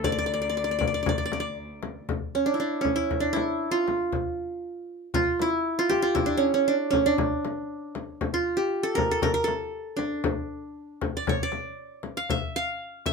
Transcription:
Already playing: D2 A4
0.04 D5, frame drum
0.12 D5
0.18 D5
0.26 D5
0.34 D5
0.42 D5
0.49 D5
0.57 D5
0.64 D5
0.71 D5
0.79 D5, frame drum
0.87 D5
0.94 D5
1.03 D5, frame drum
1.09 D5
1.18 D5
1.26 D5
1.32 D5, frame drum
1.40 D5
1.83 frame drum
2.09 frame drum
2.35 C#4
2.46 D4
2.54 E4
2.60 D4
2.81 C#4, frame drum
2.96 E4
3.11 frame drum
3.20 D4
3.33 E4, frame drum
3.71 F4
3.88 frame drum
4.13 frame drum
5.14 F4, frame drum
5.40 E4, frame drum
5.79 F4
5.89 G4, frame drum
6.02 F4
6.15 E4, frame drum
6.26 D4
6.37 C#4
6.54 C#4
6.68 D4
6.91 C#4, frame drum
7.06 D4
7.18 frame drum
7.45 frame drum
7.95 frame drum
8.21 frame drum
8.34 F4
8.57 G4
8.83 A4
8.95 A#4, frame drum
9.11 A4
9.22 A#4, frame drum
9.34 A#4
9.44 A4, frame drum
9.97 D4, frame drum
10.24 frame drum
11.01 frame drum
11.17 D5
11.27 C#5, frame drum
11.43 D5
11.52 frame drum
12.03 frame drum
12.17 F5
12.30 E5, frame drum
12.56 F5
13.06 E5, frame drum

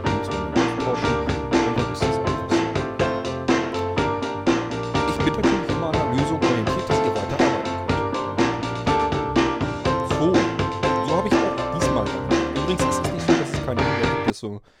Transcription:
0.04 G1 A#3 D4 G4 A#4, kick, closed hi-hat
0.28 D2 A#3 D4 G4 A#4, closed hi-hat
0.52 A#1 A#3 D4 G4 A#4, snare, closed hi-hat
0.77 A#1 A#3 D4 G4 A4, closed hi-hat
0.93 snare
1.02 D2 A#3 D4 G4 A#4, kick, closed hi-hat
1.26 A#3 D4 G4 A#4, kick, closed hi-hat
1.41 C2
1.51 A#3 D4 G4 A4, snare, closed hi-hat
1.76 A#1 A#3 D4 G4 A#4, kick, closed hi-hat
1.90 E1
2.00 F1 A3 C4 F4 A4, kick, closed hi-hat
2.24 A3 C4 F4 C5, kick, closed hi-hat
2.39 F1
2.49 A1 A3 C4 F4 A4, snare, closed hi-hat
2.74 G1 A3 C4 F4 G4, kick, closed hi-hat
2.99 A3 C4 F4 C5, kick, closed hi-hat
3.23 F1 A3 C4 F4 G4, closed hi-hat
3.48 A3 C4 F4 C5, snare, closed hi-hat
3.72 F#1 A3 C4 F4 A4, closed hi-hat
3.96 G1 A#3 D4 G4 A#4, kick, closed hi-hat
4.22 A#3 D4 G4 A#4, closed hi-hat
4.34 G1
4.46 A#1 A#3 D4 G4 C5, snare, closed hi-hat
4.70 A#1 A#3 D4 G4 A#4, closed hi-hat
4.83 closed hi-hat
4.94 D2 A#3 D4 G4 A#4, kick, closed hi-hat
5.07 closed hi-hat
5.18 A#3 D4 G4 A#4, kick, closed hi-hat
5.33 C2
5.43 A#3 D4 G4 A#4, snare, closed hi-hat
5.68 A#1 A#3 D4 G4 C5, kick, closed hi-hat
5.82 E1
5.92 F1 A3 C4 F4 A4, kick, closed hi-hat
6.17 A3 C4 F4 A4, kick, closed hi-hat
6.30 F1
6.41 A1 A3 C4 F4 C5, snare, closed hi-hat
6.65 G1 A3 C4 F4 C5, kick, closed hi-hat
6.79 closed hi-hat
6.89 A3 C4 F4 A4, kick, closed hi-hat
7.03 closed hi-hat
7.14 F1 A3 C4 F4 A4, closed hi-hat
7.28 snare
7.39 A3 C4 F4 A4, snare, closed hi-hat
7.63 F#1 A3 C4 F4 A4, closed hi-hat
7.88 G1 A#3 D4 G4 A#4, kick, closed hi-hat
8.12 A#3 D4 G4 C5, closed hi-hat
8.26 G1
8.37 A#1 A#3 D4 G4 A#4, snare, closed hi-hat
8.61 A#1 A#3 D4 G4 A#4, closed hi-hat
8.75 closed hi-hat
8.86 D2 A#3 D4 G4 A4, kick, closed hi-hat
8.99 closed hi-hat
9.11 A#3 D4 G4 A4, kick, closed hi-hat
9.25 C2
9.35 A#3 D4 G4 A#4, snare, closed hi-hat
9.60 A#1 A#3 D4 G4 A#4, kick, open hi-hat
9.73 E1
9.84 F1 C4 F4 A4 C5, kick, closed hi-hat
10.09 C4 F4 A4 D5, kick, closed hi-hat
10.22 F1
10.34 A1 C4 F4 A4 C5, snare, closed hi-hat
10.58 G1 C4 F4 A4 C5, kick, closed hi-hat
10.71 closed hi-hat
10.83 C4 F4 A4 C5, kick, closed hi-hat
11.07 F1 C4 F4 A4 C5, closed hi-hat
11.31 C4 F4 A4 D5, snare, closed hi-hat
11.57 B1 C4 F4 A4 D5, closed hi-hat
11.80 C2 C4 D4 G4 C5, kick, closed hi-hat
12.05 C4 D4 G4 A#4, closed hi-hat
12.19 C2
12.29 D2 C4 D4 G4 C5, snare, closed hi-hat
12.54 D2 C4 D4 G4 C5, closed hi-hat
12.68 closed hi-hat
12.79 F2 C4 D4 G4 C5, kick, closed hi-hat
12.92 closed hi-hat
13.04 D5 F5, kick, closed hi-hat
13.17 E2, snare
13.28 E5 G5, snare, closed hi-hat
13.54 D2 A#4 D5, kick, closed hi-hat
13.67 F#1
13.77 G1 A#3 D4 G4 A#4, kick, crash
14.02 A#3 D4 G4 A#4, kick, closed hi-hat
14.16 G1
14.26 A#3 D4

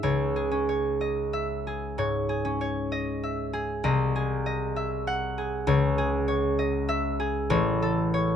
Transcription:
Already playing: C#4 G#4 E5
0.03 C#2 C#5
0.36 G#4
0.51 C#4
0.69 C#5
1.01 D#5
1.33 E5
1.67 G#4
1.98 G#2 C#5
2.29 G#4
2.45 C#4
2.61 C#5
2.92 D#5
3.23 E5
3.53 G#4
3.84 C2 D#5
4.16 G#4
4.46 D#5
4.76 E5
5.07 F#5
5.38 G#4
5.67 C#2 C#5
5.98 G#4
6.28 C#5
6.59 D#5
6.89 E5
7.20 G#4
7.50 A1 C#5
7.82 A4
8.14 C#5

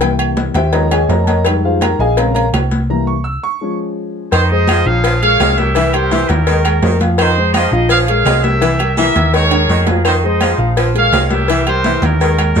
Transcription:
Already playing: C2
0.00 E3 G3 A#3 G5, cowbell, high conga, low agogo
0.19 high conga, low agogo, claves
0.37 cowbell, high conga, low timbale
0.54 D#2 G4 C5 E5 G5, cowbell, high conga, low agogo
0.73 F3 G#3 C#4 A#4 C#5 D#5 A#5, cowbell, high conga, low agogo
0.91 G#4 C#5 D#5 G#5, cowbell, high conga, low agogo, claves
1.09 F2 A#4 C#5 D#5 A#5, cowbell, high conga, low timbale
1.24 A5, cowbell, high conga, low agogo
1.29 A#4 C#5 D#5 A#5
1.45 G3 G#3 D#4, cowbell, low agogo, claves
1.64 F4 G#4 C5 F5, high conga
1.81 A#4 A#5, cowbell, high conga, low timbale, low agogo, claves
1.99 A#1 G#4 D#5 F5 G#5, high conga
2.17 C#3 G#3 C4 A#4 C#5 F5 A#5, cowbell, high conga, low agogo
2.35 A#4 C#5 F5 A#5, high conga, low agogo
2.53 C2, cowbell, high conga, low timbale, low agogo, claves
2.71 cowbell, high conga
2.90 E3 G3 A#3 A#5
3.07 C#6
3.24 E6
3.43 C#6
3.61 F3 G#3 C#4
4.32 F2 D#3 D#4 G#4 C5, cowbell, high conga, low agogo, claves
4.50 G#3 G#4 C5 D#5, high conga
4.67 F3, cowbell, high conga, low timbale, low agogo, claves
4.85 A#1 F3 F4 G#4 C#5 F5, high conga
5.04 F3, cowbell, high conga, low agogo
5.22 G#3 G#4 A#4 C#5 F5, high conga, low agogo
5.40 C2 G#3, cowbell, high conga, low timbale, low agogo, claves
5.57 G3 G4 A#4 E5, cowbell, high conga
5.75 E3 E4 E5, cowbell, high conga, low agogo
5.93 G3 E4 G4 A#4 C5, high conga, low agogo, claves
6.11 E3 E4 E5, cowbell, high conga, low timbale
6.28 D#2 C#4 A#4, cowbell, high conga, low agogo
6.47 D#3 G#3 G#4 A#4, cowbell, high conga, low agogo
6.65 G#3 G#4 A#4, cowbell, high conga, low agogo, claves
6.83 F2 D#3, cowbell, high conga, low timbale
7.00 F3 F4 F5, cowbell, high conga, low agogo
7.18 D#3 D#4 G#4 C5, cowbell, high conga, low agogo, claves
7.37 G#3 G#4 C5, high conga
7.53 F3 D#5, cowbell, high conga, low timbale, low agogo, claves
7.71 A#1 F3 F4 D#5 F5, high conga
7.89 F3 G#4 C#5 F5, cowbell, high conga, low agogo
8.06 G#3 G#4 A#4 C#5 F5, high conga, low agogo
8.25 C2 G#3, cowbell, high conga, low timbale, low agogo, claves
8.43 G3 G4 A#4 E5, cowbell, high conga
8.61 E3 E4 E5, cowbell, high conga, low agogo
8.79 G3 G4 A#4, high conga, low agogo, claves
8.97 E3 E4 G4 A#4 E5, cowbell, high conga, low timbale
9.16 D#2, cowbell, high conga, low agogo
9.33 D#3 G#3 G#4 A#4 C#5, cowbell, high conga, low agogo
9.51 G#3 G#4 A#4, cowbell, high conga, high timbale, low agogo, claves
9.69 F2 D#3, cowbell, high conga
9.87 F3 F4 F5, cowbell, high conga, low timbale, low agogo
10.04 D#3 D#4 G#4 C5, cowbell, high conga, low agogo, claves
10.23 G#3 G#4 C5 D#5, high conga
10.41 F3, cowbell, high conga, low timbale, low agogo, claves
10.58 A#1 F3 F4 F5, high conga
10.77 F3, cowbell, high conga, low agogo
10.95 G#3 G#4 A#4 C#5, high conga, low agogo
10.99 F5
11.13 C2 G#3, cowbell, high conga, low timbale, low agogo, claves
11.25 F5
11.30 G3 G4 A#4 E5, cowbell, high conga
11.48 E3 E4 E5, cowbell, high conga, low agogo
11.67 G3 E4 G4 A#4 C5, high conga, low agogo, claves
11.84 E3 E4 E5, cowbell, high conga, low timbale
12.02 D#2 C#4 A#4, cowbell, high conga, low agogo
12.20 D#3 G#3 G#4 A#4, cowbell, high conga, low agogo
12.38 G#3 G#4 A#4, cowbell, high conga, low agogo, claves
12.56 F2 D#3, cowbell, high conga, low timbale

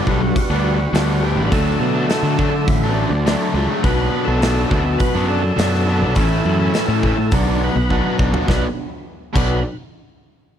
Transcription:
Already playing: G2 G3 B3 D4 B4
0.07 B1 D3 G3 B3 D4 F#4, kick
0.11 G3
0.22 muted overdriven electric guitar stroke
0.36 kick, open hi-hat
0.50 D2 G3 B3 D4
0.79 muted overdriven electric guitar stroke
0.93 D2 G2 D3 G3 B3 D4, snare, open hi-hat
1.22 D3 G3 A3 B3 D4 G4
1.36 A1 G3 B3 D4
1.45 D4 B4
1.51 D2 D3 F#3 A3 D4 A4, kick, open hi-hat
1.80 B2
1.95 F#3 A3 D4
2.08 D3 F#3 A3 D4 A4, snare, open hi-hat
2.23 D3
2.38 D3 F#3 A3 D4, kick
2.54 muted overdriven electric guitar stroke
2.65 A1 E4, kick, open hi-hat
2.70 A3
2.83 F#3 A3 D4
2.88 D3 B3
2.94 D4
3.00 D3
3.10 D2, muted overdriven electric guitar stroke
3.25 D3 F#3 A3 D4, snare, open hi-hat
3.54 C#2 D3 F#3 A3 D4
3.69 F#3 A3 D4
3.83 B1 B2 F#3 B3 D4 B4, kick, open hi-hat
4.25 B1 A3 B3 D4 A4
4.29 F#3
4.41 B2 F#3 B3 D4, snare, open hi-hat
4.68 D2 B2 F#3 B3 D4 A4, kick
4.72 A3
4.85 muted overdriven electric guitar stroke
4.98 B3 B4, kick, open hi-hat
5.14 F#2 F#3 B3 D4
5.28 D4 A4
5.42 muted overdriven electric guitar stroke
5.56 F#2 B2 F#3 B3 D4, snare, open hi-hat
5.74 snare
5.87 B2 F#3 B3 D4
6.01 B1 F#3 B3 D4
6.15 A1 A2 E3 F3 A3 A#3 C#4 D4 E4 A4 A#4, kick, open hi-hat
6.36 E3 A3 C#4 A4
6.46 F#2
6.59 A3 C#4 E4 A4
6.74 A2 E3 A3 C#4 E4, snare, open hi-hat
6.88 A2
7.03 E3 A3 C#4 E4 A4, kick
7.18 muted overdriven electric guitar stroke
7.31 B1 B2 F#3 B3 D4 F#4 B4, kick, open hi-hat
7.36 D3
7.47 B3 D4 F#4
7.64 B3 B4
7.76 B1, muted overdriven electric guitar stroke
7.90 B2 F#3 B3 D4 F#4, kick
8.18 B1 F#3 B3 D4 F#4, kick
8.32 B3 D4 F#4, floor tom
8.46 B1 B2 F#3 B3 D4 B4, kick, snare
9.33 B1 B2 F#3 B3 D4 B4, kick, crash

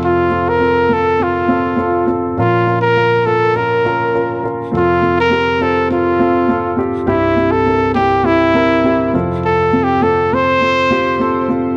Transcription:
Already playing: F2 C3 C4 F4 A4
0.04 F4
0.30 C4 F4 A4
0.49 A#4
0.60 C4 F4 A4
0.89 C4 F4 A4
1.19 C4 F4 A4
1.23 F4
1.48 C4 F4 A4
1.77 C4 F4 A4
2.07 C4 F4 A4
2.37 A#2 F3 C#4 F4 A#4
2.66 C#4 F4 A#4
2.82 A#4
2.96 C#4 F4 A#4
3.26 C#4 F4 A4 A#4
3.55 C#4 F4 A#4
3.85 C#4 F4 A#4
4.14 C#4 F4 A#4
4.43 C#4 F4 A#4
4.71 F2 C3 C4 F4 A4
4.77 F4
5.02 C4 F4 A4
5.20 A#4
5.30 C4 F4 G4
5.60 C4 F4 A4 C5
5.90 C4 F4 A4
6.20 C4 F4 A4
6.48 C4 F4 A4
6.76 C4 F4 G4
7.06 C2 G2 C4 E4 G4
7.36 C4 E4 G4
7.52 A4
7.66 C4 E4 A#4
7.95 C4 E4 G4
8.24 C4 E4 G4
8.54 C4 E4 A#4
8.84 C4 E4 G4
9.14 F2 C3 C4 F4 A4
9.45 A4
9.73 C4 F4 A4
9.84 G4
10.02 C4 F4 A4
10.32 C4 F4 A4 C5
10.61 C4 F4 A4
10.91 C4 F4 G4
11.20 C4 F4 A4
11.49 C4 F4 A4

